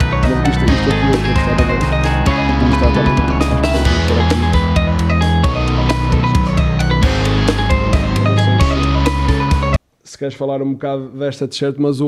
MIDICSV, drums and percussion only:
0, 0, Header, 1, 2, 480
1, 0, Start_track
1, 0, Key_signature, 4, "major"
1, 0, Tempo, 452830
1, 719, Time_signature, 7, 3, 24, 8
1, 10350, End_track
2, 0, Start_track
2, 0, Title_t, "Drums"
2, 4, Note_on_c, 9, 36, 108
2, 5, Note_on_c, 9, 51, 98
2, 110, Note_off_c, 9, 36, 0
2, 111, Note_off_c, 9, 51, 0
2, 241, Note_on_c, 9, 36, 73
2, 243, Note_on_c, 9, 51, 82
2, 253, Note_on_c, 9, 38, 37
2, 347, Note_off_c, 9, 36, 0
2, 349, Note_off_c, 9, 51, 0
2, 359, Note_off_c, 9, 38, 0
2, 480, Note_on_c, 9, 51, 80
2, 586, Note_off_c, 9, 51, 0
2, 718, Note_on_c, 9, 49, 92
2, 719, Note_on_c, 9, 36, 108
2, 824, Note_off_c, 9, 49, 0
2, 825, Note_off_c, 9, 36, 0
2, 960, Note_on_c, 9, 51, 68
2, 1066, Note_off_c, 9, 51, 0
2, 1197, Note_on_c, 9, 51, 89
2, 1206, Note_on_c, 9, 38, 105
2, 1303, Note_off_c, 9, 51, 0
2, 1312, Note_off_c, 9, 38, 0
2, 1437, Note_on_c, 9, 51, 69
2, 1439, Note_on_c, 9, 36, 83
2, 1447, Note_on_c, 9, 38, 35
2, 1543, Note_off_c, 9, 51, 0
2, 1545, Note_off_c, 9, 36, 0
2, 1553, Note_off_c, 9, 38, 0
2, 1680, Note_on_c, 9, 36, 112
2, 1680, Note_on_c, 9, 51, 98
2, 1689, Note_on_c, 9, 38, 38
2, 1786, Note_off_c, 9, 36, 0
2, 1786, Note_off_c, 9, 51, 0
2, 1795, Note_off_c, 9, 38, 0
2, 1917, Note_on_c, 9, 51, 70
2, 1926, Note_on_c, 9, 38, 38
2, 2023, Note_off_c, 9, 51, 0
2, 2032, Note_off_c, 9, 38, 0
2, 2156, Note_on_c, 9, 51, 73
2, 2166, Note_on_c, 9, 38, 36
2, 2262, Note_off_c, 9, 51, 0
2, 2272, Note_off_c, 9, 38, 0
2, 2396, Note_on_c, 9, 51, 89
2, 2401, Note_on_c, 9, 36, 106
2, 2502, Note_off_c, 9, 51, 0
2, 2507, Note_off_c, 9, 36, 0
2, 2640, Note_on_c, 9, 48, 63
2, 2746, Note_off_c, 9, 48, 0
2, 2760, Note_on_c, 9, 48, 58
2, 2866, Note_off_c, 9, 48, 0
2, 2879, Note_on_c, 9, 48, 68
2, 2985, Note_off_c, 9, 48, 0
2, 3004, Note_on_c, 9, 36, 64
2, 3110, Note_off_c, 9, 36, 0
2, 3121, Note_on_c, 9, 47, 76
2, 3227, Note_off_c, 9, 47, 0
2, 3244, Note_on_c, 9, 36, 71
2, 3350, Note_off_c, 9, 36, 0
2, 3363, Note_on_c, 9, 45, 86
2, 3365, Note_on_c, 9, 36, 80
2, 3469, Note_off_c, 9, 45, 0
2, 3471, Note_off_c, 9, 36, 0
2, 3477, Note_on_c, 9, 45, 79
2, 3583, Note_off_c, 9, 45, 0
2, 3613, Note_on_c, 9, 38, 93
2, 3719, Note_off_c, 9, 38, 0
2, 3724, Note_on_c, 9, 43, 78
2, 3830, Note_off_c, 9, 43, 0
2, 3853, Note_on_c, 9, 38, 105
2, 3959, Note_off_c, 9, 38, 0
2, 3966, Note_on_c, 9, 38, 86
2, 4072, Note_off_c, 9, 38, 0
2, 4081, Note_on_c, 9, 49, 115
2, 4085, Note_on_c, 9, 36, 120
2, 4187, Note_off_c, 9, 49, 0
2, 4191, Note_off_c, 9, 36, 0
2, 4325, Note_on_c, 9, 51, 80
2, 4431, Note_off_c, 9, 51, 0
2, 4559, Note_on_c, 9, 51, 105
2, 4569, Note_on_c, 9, 38, 109
2, 4665, Note_off_c, 9, 51, 0
2, 4675, Note_off_c, 9, 38, 0
2, 4804, Note_on_c, 9, 51, 76
2, 4806, Note_on_c, 9, 36, 85
2, 4813, Note_on_c, 9, 38, 37
2, 4910, Note_off_c, 9, 51, 0
2, 4912, Note_off_c, 9, 36, 0
2, 4919, Note_off_c, 9, 38, 0
2, 5046, Note_on_c, 9, 36, 121
2, 5047, Note_on_c, 9, 51, 101
2, 5152, Note_off_c, 9, 36, 0
2, 5153, Note_off_c, 9, 51, 0
2, 5289, Note_on_c, 9, 51, 81
2, 5395, Note_off_c, 9, 51, 0
2, 5532, Note_on_c, 9, 51, 76
2, 5542, Note_on_c, 9, 38, 38
2, 5638, Note_off_c, 9, 51, 0
2, 5648, Note_off_c, 9, 38, 0
2, 5767, Note_on_c, 9, 51, 101
2, 5768, Note_on_c, 9, 36, 120
2, 5873, Note_off_c, 9, 51, 0
2, 5874, Note_off_c, 9, 36, 0
2, 6015, Note_on_c, 9, 51, 71
2, 6121, Note_off_c, 9, 51, 0
2, 6248, Note_on_c, 9, 51, 92
2, 6258, Note_on_c, 9, 38, 107
2, 6354, Note_off_c, 9, 51, 0
2, 6364, Note_off_c, 9, 38, 0
2, 6489, Note_on_c, 9, 36, 79
2, 6489, Note_on_c, 9, 51, 78
2, 6595, Note_off_c, 9, 36, 0
2, 6595, Note_off_c, 9, 51, 0
2, 6728, Note_on_c, 9, 36, 114
2, 6729, Note_on_c, 9, 51, 105
2, 6834, Note_off_c, 9, 36, 0
2, 6835, Note_off_c, 9, 51, 0
2, 6969, Note_on_c, 9, 36, 84
2, 6970, Note_on_c, 9, 51, 87
2, 7075, Note_off_c, 9, 36, 0
2, 7076, Note_off_c, 9, 51, 0
2, 7210, Note_on_c, 9, 51, 84
2, 7316, Note_off_c, 9, 51, 0
2, 7447, Note_on_c, 9, 57, 101
2, 7449, Note_on_c, 9, 36, 104
2, 7553, Note_off_c, 9, 57, 0
2, 7555, Note_off_c, 9, 36, 0
2, 7687, Note_on_c, 9, 51, 88
2, 7793, Note_off_c, 9, 51, 0
2, 7924, Note_on_c, 9, 51, 105
2, 7933, Note_on_c, 9, 38, 113
2, 8030, Note_off_c, 9, 51, 0
2, 8039, Note_off_c, 9, 38, 0
2, 8166, Note_on_c, 9, 51, 82
2, 8167, Note_on_c, 9, 36, 83
2, 8272, Note_off_c, 9, 51, 0
2, 8273, Note_off_c, 9, 36, 0
2, 8406, Note_on_c, 9, 51, 116
2, 8407, Note_on_c, 9, 36, 111
2, 8415, Note_on_c, 9, 38, 37
2, 8512, Note_off_c, 9, 51, 0
2, 8513, Note_off_c, 9, 36, 0
2, 8521, Note_off_c, 9, 38, 0
2, 8648, Note_on_c, 9, 51, 87
2, 8754, Note_off_c, 9, 51, 0
2, 8888, Note_on_c, 9, 51, 82
2, 8994, Note_off_c, 9, 51, 0
2, 9121, Note_on_c, 9, 51, 97
2, 9124, Note_on_c, 9, 36, 103
2, 9227, Note_off_c, 9, 51, 0
2, 9230, Note_off_c, 9, 36, 0
2, 9361, Note_on_c, 9, 51, 73
2, 9467, Note_off_c, 9, 51, 0
2, 9601, Note_on_c, 9, 51, 98
2, 9610, Note_on_c, 9, 38, 113
2, 9707, Note_off_c, 9, 51, 0
2, 9716, Note_off_c, 9, 38, 0
2, 9842, Note_on_c, 9, 51, 76
2, 9843, Note_on_c, 9, 36, 80
2, 9851, Note_on_c, 9, 38, 39
2, 9948, Note_off_c, 9, 51, 0
2, 9949, Note_off_c, 9, 36, 0
2, 9957, Note_off_c, 9, 38, 0
2, 10082, Note_on_c, 9, 51, 95
2, 10083, Note_on_c, 9, 36, 110
2, 10092, Note_on_c, 9, 38, 35
2, 10188, Note_off_c, 9, 51, 0
2, 10189, Note_off_c, 9, 36, 0
2, 10198, Note_off_c, 9, 38, 0
2, 10350, End_track
0, 0, End_of_file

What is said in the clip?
Mas isto, isto aqui eu, eu gostava de, de mostrar também às pessoas e de pôr aqui. Ah, Deixa-me só pôr, exatamente. E eu não sei se se queres falar um bocado desta t-shirt, mas o.